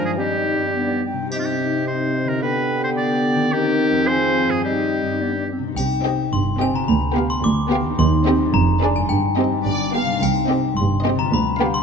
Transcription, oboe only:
0.05 G#4
0.19 G4
1.32 G4
1.39 F4
1.45 G4
1.87 C5
2.28 A#4
2.42 B4
2.84 C5
2.97 D5
3.53 G4
4.07 C5
4.50 G#4
4.64 G4

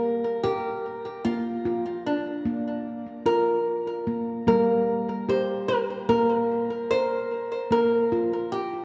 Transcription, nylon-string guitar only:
Already playing: A#4
0.44 G4
1.24 F4
2.06 D4
3.26 A#4
4.48 A#4
5.29 C5
5.68 A#4
6.09 A#4
6.91 C5
7.72 A#4
8.52 G4

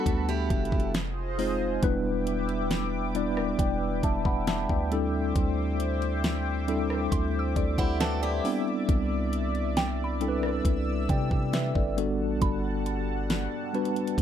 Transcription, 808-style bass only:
0.06 D2
0.51 F1
1.83 E1
3.59 E1
4.04 E1
4.70 D2
5.36 D2
7.12 D2
7.57 D2
8.89 C2
10.65 C2
11.10 C3
11.76 G1
12.20 A1
12.42 G1
14.18 D2

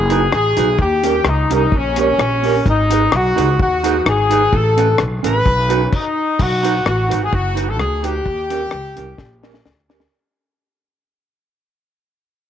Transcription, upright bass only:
Already playing: F#1
0.32 A1
0.57 B1
0.78 D#2
1.24 C#2
1.50 C2
1.72 A#1
2.18 A#1
2.66 G#1
3.12 B1
3.38 C#2
3.59 D#2
4.06 G#1
4.53 A1
5.00 B1
5.24 A1
5.45 B1
6.39 B1
6.86 A1
7.11 G#1
7.33 F#1
7.79 D2
8.26 D#2
8.72 C#2
8.98 C2
9.18 A#1
9.65 D2

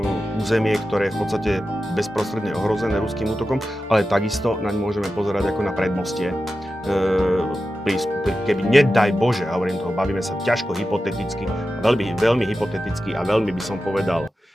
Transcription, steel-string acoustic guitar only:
0.02 A3 C4 D#4 G4
0.58 C4 D#4 G4
1.11 A3 C4 D#4 G4
1.66 C4 D#4 G4
2.18 A3 C4 D#4 G4
2.53 A3 C4 D#4 G4
2.89 D3 F3 D4 F4 A4
3.45 D4 F4 A4
3.98 F3 D4 F4 A4
4.53 D4 F4 A4
5.04 F3 D4 F4 A4
5.40 A#3 D#4 G4 A#4
5.76 C3 D#3 A#3 D#4 G4 A#4
6.30 A#3 D#4 G4 A#4
6.82 A#3 D#4 G4 A#4
7.38 A#3 D#4 G4 A#4
7.90 A#3 D#4 G4 A#4
8.25 F3 A#3 D4 G4
8.61 G2 F3 G3 A#3 D4 G4
9.17 F3 A#3 D4 G4
9.69 F3 A#3 D4 G4
10.24 F3 A#3 D4 G4
10.76 F3 A#3 D4 G4
11.12 F3 A#3 D4 G4
11.47 A3 C4 G4 A4 D#5
12.02 G4 A4 D#5
12.54 C4 G4 A4 D#5
13.09 G4 A4 D#5
13.60 C4 G4 A4 D#5
13.96 C4 G4 A4 D#5

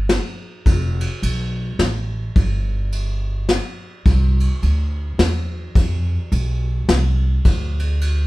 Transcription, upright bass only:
Already playing: G1
0.66 F1
1.23 B1
1.79 A1
2.36 G1
4.06 C2
4.62 D2
5.18 E2
5.76 F2
6.32 B1
6.89 C2
7.45 D2

